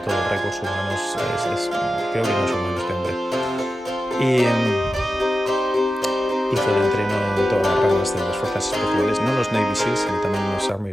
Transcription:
0.08 A#2 D3 F3 G#3 D4 F4 G#5
0.36 F3 G#3 D4 F4
0.64 F3 G#3 D4 F4 G#5
0.90 F3 G#3 D4 F4
1.17 A#2 D3 F3 G#3 D4 F4 F5
1.43 F3 G#3 D4 F4
1.71 F3 G#3 D4 F4 F5
1.98 F3 G#3 D4 F4
2.24 F2 C3 F3 C4 F4 A4 D#5
2.50 F3 C4 F4 A4 D5
2.76 F3 C4 F4 A4 C5
3.04 F3 C4 F4 A4
3.32 F2 C3 F3 C4 F4 A4
3.58 F3 C4 F4 A4
3.85 F3 C4 F4 A4
4.11 F3 C4 F4 A4
4.38 G3 C4 D#4 G4
4.45 D#5
4.65 C4 D#4 G4
4.93 G3 C4 D#4 G4 D#5
5.20 C4 D#4 G4
5.46 G3 C4 D#4 G4 C5
5.74 C4 D#4 G4 C5
6.02 G3 C4 D#4 G4 C5
6.29 C4 D#4 G4
6.55 G2 D3 F3 B3 D4 G4 B4
6.82 F3 B3 D4 G4
7.09 F3 B3 D4 G4
7.36 F3 B3 D4 G4
7.64 G2 D3 F3 B3 D4 G4
7.89 F3 B3 D4 G4
8.17 F3 B3 D4 G4
8.44 F3 B3 D4 G4
8.72 G#2 D#3 G#3 C4 D#4 G#4
8.98 G#3 C4 D#4 G#4 D#5
9.26 G#3 C4 D#4 G#4
9.54 G#3 C4 D#4 G#4
9.79 G#2 D#3 G#3 C4 D#4 G#4 A#4
10.06 G#3 C4 D#4 G#4
10.34 G#3 C4 D#4 G4 G#4
10.60 C4 D#4 G4

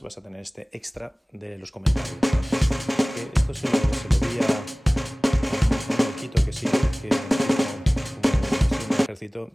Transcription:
1.86 kick, closed hi-hat
1.96 snare
2.05 closed hi-hat
2.23 snare, closed hi-hat
2.33 kick
2.42 open hi-hat
2.52 snare
2.61 kick, closed hi-hat
2.71 snare
2.80 closed hi-hat
2.89 snare
2.99 snare, closed hi-hat
3.09 snare
3.17 closed hi-hat
3.35 kick, closed hi-hat
3.55 closed hi-hat
3.64 snare
3.73 snare, closed hi-hat
3.84 kick
3.92 snare, closed hi-hat
4.11 kick, closed hi-hat
4.22 snare
4.30 closed hi-hat
4.40 snare
4.48 snare, closed hi-hat
4.67 closed hi-hat
4.86 kick, closed hi-hat
4.96 snare
5.05 closed hi-hat
5.24 snare, closed hi-hat
5.33 kick
5.43 snare, open hi-hat
5.53 snare
5.62 kick, closed hi-hat
5.71 snare
5.80 closed hi-hat
5.90 snare
5.99 snare, closed hi-hat
6.08 snare
6.18 closed hi-hat
6.37 kick, closed hi-hat
6.56 closed hi-hat
6.65 snare
6.73 snare, closed hi-hat
6.83 kick
6.93 closed hi-hat
7.11 snare, closed hi-hat
7.31 snare, closed hi-hat
7.39 snare, closed hi-hat
7.49 snare, closed hi-hat
7.59 snare, closed hi-hat
7.68 closed hi-hat
7.86 kick, closed hi-hat
7.96 snare
8.05 closed hi-hat
8.23 snare, closed hi-hat
8.34 kick
8.43 snare, open hi-hat
8.52 snare
8.61 kick, closed hi-hat
8.71 snare
8.80 closed hi-hat
8.90 snare
8.99 snare, closed hi-hat

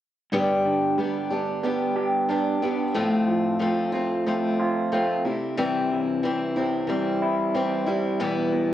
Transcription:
0.32 G2 D3 G3 B3 D4 G4
0.65 D3
0.98 G3 B3 D4 G4
1.30 G3 B3 D4 G4
1.63 G3 B3 D4 G4
1.96 G4
2.29 G3 B3 D4 G4
2.62 G3 B3 D4 G4
2.95 A2 F3 A3 C4 F4
3.28 F3
3.59 F3 A3 C4 F4
3.92 A3 C4 F4
4.27 F3 A3 C4 F4
4.60 F4
4.92 F3 A3 C4 F4
5.25 C3 G3 C4 E4
5.57 C3 E3 G3 C4 E4
5.91 E3
6.23 E3 G3 C4 E4
6.56 G3 C4 E4
6.87 E3 G3 C4 E4
7.22 E4
7.54 E3 G3 C4 E4
7.86 G3 C4 E4
8.20 E2 B2 E3 G3 B3 E4
8.52 B2

